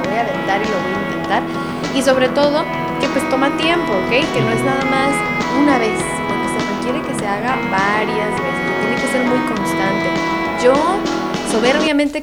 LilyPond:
<<
  \new Staff \with { instrumentName = "Clean electric guitar" } { \time 4/4 \key e \lydian \tempo 4 = 101 e,8 e'8 fis'8 cis'8 fis'8 cis'8 e'8 fis'8 | e,8 e'8 fis'8 b8 fis'8 b8 e'8 fis'8 | e,8 e'8 fis'8 b8 fis'8 b8 e'8 fis'8 | e,8 e'8 fis'8 dis'8 fis'8 dis'8 e'8 fis'8 |
e,8 e'8 fis'8 cis'8 fis'8 cis'8 e'8 fis'8 | }
  \new Staff \with { instrumentName = "Handpan" } { \time 4/4 \key e \lydian r8 e'4 e'4 fis'8 e'4 | e'4 e4 gis'8 fis'4 e'8~ | e'8 e'4 e'4 fis'8 e'4 | r2 gis'8 fis'4 r8 |
r8 e'4 e'4 fis'8 e'4 | }
  \new Staff \with { instrumentName = "Cello" } { \time 4/4 \key e \lydian cis'2. r4 | b4 dis'4 e'4 fis'4 | gis'4 e'8 fis'8 e'4. r8 | r8 ais4 b8 cis'4. dis'8 |
e'2. r4 | }
  \new Staff \with { instrumentName = "Harmonium" } { \time 4/4 \key e \lydian r1 | fis'1 | gis'1 | fis'1~ |
fis'1 | }
  \new Staff \with { instrumentName = "Harmonium" } { \clef bass \time 4/4 \key e \lydian << { r1 | gis1~ | gis1 | ais1~ |
ais1 | } \\ { r1 | e1~ | e1 | fis1 |
e1 | } >> }
  \new Staff \with { instrumentName = "Picked electric bass" } { \clef bass \time 4/4 \key e \lydian e,1 | e,1 | e,1 | e,1 |
e,1 | }
  \new DrumStaff \with { instrumentName = "Drums" } \drummode { \time 4/4 <bd tomfh>16 tomfh16 tomfh16 tomfh16 <bd sn>16 toml16 toml8 <bd tomfh>8 <tomfh toml>16 tomfh16 <bd sn toml>8 tomfh16 tomfh16 | <bd tomfh>8 tomfh16 tomfh16 <bd sn>16 toml8. <bd tomfh>8 tomfh16 tomfh16 <bd sn>8 tomfh8 | <bd tomfh>16 tomfh16 tomfh16 tomfh16 <bd sn>16 toml16 toml8 <bd tomfh>8 <tomfh toml>16 tomfh16 <bd sn toml>8 tomfh16 tomfh16 | <bd tomfh>8 tomfh16 tomfh16 <bd sn>16 toml8. <bd tomfh>8 tomfh16 tomfh16 <bd sn>8 tomfh8 |
<bd tomfh>16 tomfh16 tomfh16 tomfh16 <bd sn>16 toml16 toml8 <bd sn>8 sn8 <bd sn>16 sn16 sn16 sn16 | }
>>